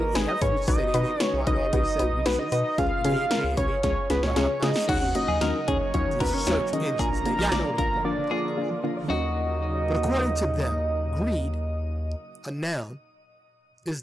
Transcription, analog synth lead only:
Already playing: A#4
0.15 G#4
0.28 D#5
0.41 C#5
0.68 D#5
1.23 C#5
1.47 D#5
2.26 B4
2.39 D#5
2.52 D#5
2.78 F5
3.05 F5
3.57 C#5
3.84 C#5
4.10 B4
4.23 C#5
4.63 D#5
4.89 F#5
5.15 D#5
5.68 C#5
5.94 C#5
6.20 B4
6.34 C#5
6.73 D#5
6.99 A#5
7.78 A#5
8.05 D5
9.10 D#5

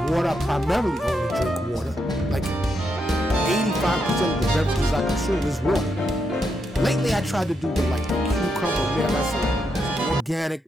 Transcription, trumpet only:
Already playing: F4
0.11 E4
0.33 F4
0.46 G4
0.66 A4
0.81 A#4
1.00 D5
1.13 C5
1.32 E5
1.45 D#5

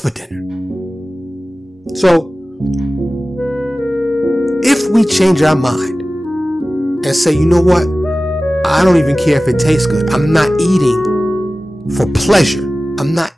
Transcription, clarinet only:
3.36 B4
3.78 A#4
4.68 G#4
5.10 F#4
5.86 F4
6.24 D#4
6.60 C#4
6.97 F4
7.33 F#4
8.05 D#5
8.42 C#5
9.15 B4
9.53 A#4
10.27 G#4
10.65 F#4
11.85 F4

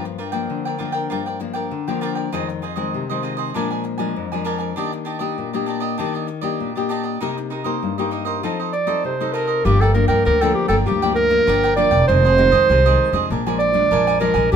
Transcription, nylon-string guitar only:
Already playing: G2 F3 A#3 D4
0.32 F3 A#3 D4
0.50 D3
0.79 F3 A#3 D4
1.11 G2
1.40 F3 A#3 D4
1.71 D3
1.88 F3 A#3 D4
2.33 F2 D#3 G#3 C4
2.76 D#3 G#3 C4
2.94 C3
3.10 D#3 G#3 C4
3.55 A#2 F3 G#3 D4
3.99 F3 G#3 D4
4.16 F2
4.33 F3 G#3 D4
4.77 D#3 A#3 D4 G4
5.20 A#3 D4 G4
5.38 A#2
5.54 A#3 D4 G4
5.99 D#3 A#3 D4 G4
6.42 A#3 D4 G4
6.60 A#2
6.77 A#3 D4 G4
7.21 C3 A#3 D#4 G4
7.64 A#3 D#4 G4
7.83 G2
7.98 A#3 D#4 G4
8.44 F3 C4 D#4 A4
8.87 C4 D#4 A4
9.04 C3
9.20 C4 D#4 A4
9.65 G2 F3 A#3 D4
9.94 F3 A#3 D4
10.26 D3
10.42 F3 A#3 D4
10.69 F3 A#3 D4
10.87 G2
11.03 F3 A#3 D4
11.30 F3 A#3 D4
11.48 D3
11.77 F3 A#3 D4
12.08 F2 D#3 G#3 C4
12.38 D#3 G#3 C4
12.70 C3
12.86 D#3 G#3 C4
13.12 F3 G#3 D4
13.30 A#2
13.46 F3 G#3 D4
13.73 F3 G#3 D4
13.91 F2
14.21 F3 G#3 D4
14.52 D#3

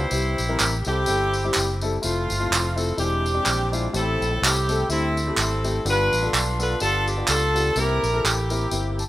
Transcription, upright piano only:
0.11 C3 G3 C4 E4 G4
0.49 G3 C4 E4 A#4
0.86 G3 C4 E4 A4
1.07 G3 C4 E4 A4
1.44 G3 C4 E4 G4
1.82 G3 C4 E4 A4
2.02 A3 C4 E4 F4
2.40 A3 C4 E4 F4
2.76 A3 C4 E4 F4
2.97 E3 G#3 C4 D4 E4
3.34 G#3 C4 D4 G4
3.72 G#3 C4 D4 E4
3.93 A2 A3 C4 E4 G4
4.30 A3 C4 E4 A4
4.68 A3 C4 E4 A4
4.89 A3 C4 E4 G4
5.27 A3 C4 E4 G4
5.64 A3 C4 E4 G4
5.85 G2 B3 D4 F4 G4
6.22 B3 D4 F4 A4
6.59 B3 D4 F4 A4
6.81 B3 D4 F4 G4
7.17 B3 D4 F4 G4
7.55 B3 D4 F4 G4
7.76 C3 A#3 C4 E4 G4
8.13 A#3 C4 E4 A4
8.51 A#3 C4 E4 A#4
8.71 A#3 C4 E4 G4
8.99 A5

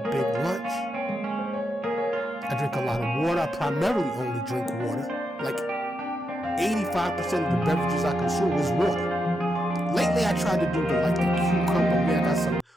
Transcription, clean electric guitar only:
0.05 G#4
0.35 F4
0.65 C#4
0.94 C4
1.24 C#4
1.84 G#4
2.13 F4
2.43 C#4
2.73 C4
3.02 C#4
3.32 C5
3.62 A#4
3.91 G#4
4.21 C#4
4.50 C4
4.80 D4
5.10 C5
5.39 A#4
5.69 G4
5.99 D4
6.28 C4
6.43 C4
6.73 D4
7.03 D5
7.18 F4
7.32 C5
7.62 G#4
7.77 D5
7.92 D4
8.22 C4
8.52 D4
8.81 D5
8.96 F4
9.11 C5
9.40 G#4
9.55 D5
9.70 D4
10.00 C4
10.29 D#4
10.59 C5
10.74 F4
10.89 A#4
11.19 G4
11.33 C5
11.48 D#4
11.78 C4
12.08 D#4
12.38 C5
12.52 F4

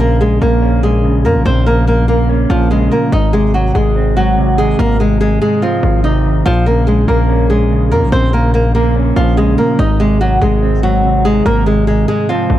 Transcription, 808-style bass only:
Already playing: A#1
0.42 A#1
1.25 F2
1.35 A#1
1.46 A#1
2.50 A#1
3.12 G#1
3.75 G#1
4.79 G#1
5.83 G#1
6.46 A#1
7.08 A#1
7.91 F2
8.02 A#1
8.12 A#1
9.16 A#1
9.79 G#1
10.41 G#1
11.46 G#1
12.50 G#1

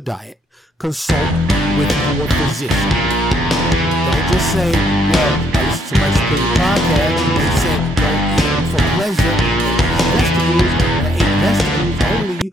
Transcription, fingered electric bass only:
1.10 E1
1.31 E1
1.50 G1
1.90 D2
2.11 E1
2.31 E1
2.52 muted fingered electric bass stroke
2.71 G1
2.91 A#1
3.31 E1
3.72 E2
4.13 E1
4.33 E1
4.53 E1
4.73 G1
5.14 D2
5.35 E1
5.54 E1
5.75 muted fingered electric bass stroke
5.96 G1
6.16 A#1
6.56 E1
6.96 E2
7.37 E1
7.57 E1
7.78 E1
7.97 G1
8.38 D2
8.58 E1
8.79 E1
9.19 G1
9.39 A#1
9.79 E1
10.19 E2
10.59 E1
10.80 E1
11.01 E1
11.20 G1
11.60 D2
11.80 E1
12.01 E1

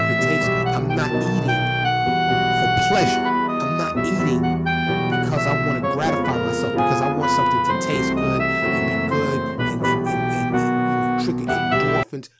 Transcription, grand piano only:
Already playing: A1 A2 E3 A3 C4 F#4
0.18 B1 B2 E3 G3 B3 G4
0.39 B1 B2 E3 G3 B3
0.43 G4
1.09 B1 B2 D#3 F#3 B3
1.14 D#4
2.06 E2 E3 G3 B3 F#4
2.27 B1 B2 E3 G3 B3
2.31 F#4
2.98 E2 E3 G3 B3
3.02 F#4
3.94 B1 B2 E3 G3 B3 F#4
4.15 E2 E3 G3 B3
4.20 F#4
4.86 B1 B2 E3 G3 B3
4.91 F#4
5.81 F2 C#3 F3 G#3 B3 F4
6.02 F2 C#3 F3 G#3 B3
6.06 F4
6.73 F2 C#3 F3 G#3 B3 F4
7.69 F#2 E3 F#3 A3 C4 F#4
7.91 C2 C3 E3 A3 C4 F#4
8.62 F#2 E3 F#3 A3 C4 F#4
9.57 B1 B2 E3 G3 B3 G4
9.79 B1 B2 E3 G3 B3
9.83 G4
10.50 B1 B2 D#3 F#3 B3
10.54 F#4
11.47 E2 E3 G3 B3 G4
11.69 B1 B2 E3 G3 B3 G4

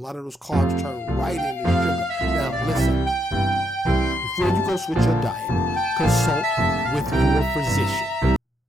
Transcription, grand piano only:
0.52 F2 C3 F3 A3 F4
1.07 C2 C3 F3 A3 F4
1.64 F2 C3 F3 A3 F4
2.21 C2 C3 F3 A3 F4
2.54 A1
2.61 A#1
2.68 B1
2.75 C2 C3 E3 G3 E4
3.31 G1 G2 C3 E3 G3 E4
3.86 C2 C3 E3 G3 E4
4.41 G1 G2 C3 E3 G3 E4
4.95 A#1 A#2 D3 F3 A#3 F4
5.49 F1 F2 D3 F3 A#3 F4
6.03 A#1 A#2 D3 F3 A#3 F4
6.58 F1 F2 D3 F3 A#3 F4
6.91 A1
6.99 A#1
7.06 B1
7.12 C2 C3 E3 G3 E4
7.67 G1 G2 C3 E3 G3 E4
8.22 C2 C3 E3 G3 E4

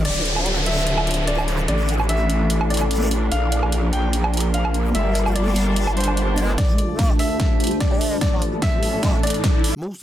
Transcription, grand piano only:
0.05 D5
0.66 E5
1.27 D5
1.68 D5
2.09 E5
2.70 D5
3.32 F5
3.93 G5
4.54 F5
4.95 E5
5.36 D5
5.97 C5
6.58 D5
7.19 E5
7.80 D5
8.21 D5
8.62 E5
9.23 D5

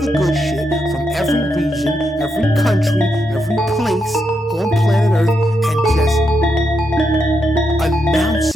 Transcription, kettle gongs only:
Already playing: D2
0.14 D3
0.72 D#4
1.28 D4
1.86 D#4
2.42 A2
3.00 D#4
3.57 A4
4.15 D#4
4.72 A2
5.28 D#4
5.84 A4
5.89 D2
6.42 D#4
7.56 D#4
8.13 D#4

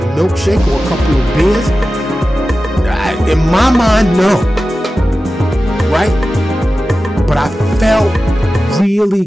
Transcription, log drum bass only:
0.57 A#1
1.00 A#1
1.40 G#1
1.95 A#1
2.50 A#1
2.77 C#2
3.20 C#2
3.60 B1
4.15 C#2
4.70 B1
4.97 F2
5.40 F2
5.80 D#2
6.35 F2
6.90 F2
7.17 F#2
7.60 F#2
8.00 E2
8.43 F2
8.55 E2

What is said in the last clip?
milkshake or a couple of beers? In my mind, no. Right? But I felt really